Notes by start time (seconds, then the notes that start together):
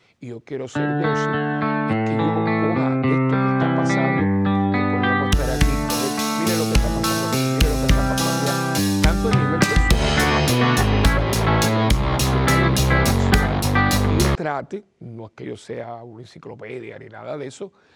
0.75 D3
1.04 A3
1.33 D3
1.62 A3
1.90 A2
2.19 E3
2.47 A3
2.76 C3
3.03 C3
3.33 G3
3.61 E3
3.90 G3
4.18 G2
4.46 G3
4.74 B3
5.03 G4
5.32 D3, kick, open hi-hat
5.61 A3, kick, open hi-hat
5.89 D3, open hi-hat
6.18 A3, open hi-hat
6.46 A2, open hi-hat
6.75 E3, kick, open hi-hat
7.04 A3, open hi-hat
7.33 C3, open hi-hat
7.61 C3, kick, open hi-hat
7.89 G3, kick, open hi-hat
8.18 E3, open hi-hat
8.46 G3, open hi-hat
8.75 G2, open hi-hat
9.04 G3, kick, open hi-hat
9.31 B3, high tom
9.61 G4, snare
9.76 kick
9.90 D2, kick, crash
10.03 muted clean electric guitar stroke
10.16 D2 D3 A3 D4 F#4, closed hi-hat
10.47 B2, muted clean electric guitar stroke, closed hi-hat
10.61 D3 A3 D4 F#4
10.77 G#1, closed hi-hat
11.04 A1 E3 A3 C#4 E4, kick, closed hi-hat
11.18 muted clean electric guitar stroke
11.33 A1, closed hi-hat
11.47 E3 A3 C#4 E4
11.62 A2, closed hi-hat
11.76 muted clean electric guitar stroke
11.90 C2, kick, closed hi-hat
12.19 C2, closed hi-hat
12.33 muted clean electric guitar stroke
12.47 C2 E3 G3 C4 E4, closed hi-hat
12.75 C2, muted clean electric guitar stroke, closed hi-hat
12.90 E3 G3 C4 E4
13.06 F#1, closed hi-hat
13.32 G1 G3 B3 D4 G4, kick, closed hi-hat
13.47 muted clean electric guitar stroke
13.62 G1, closed hi-hat
13.75 G3 B3 D4 G4
13.91 G1, closed hi-hat
14.04 muted clean electric guitar stroke
14.20 C#2, closed hi-hat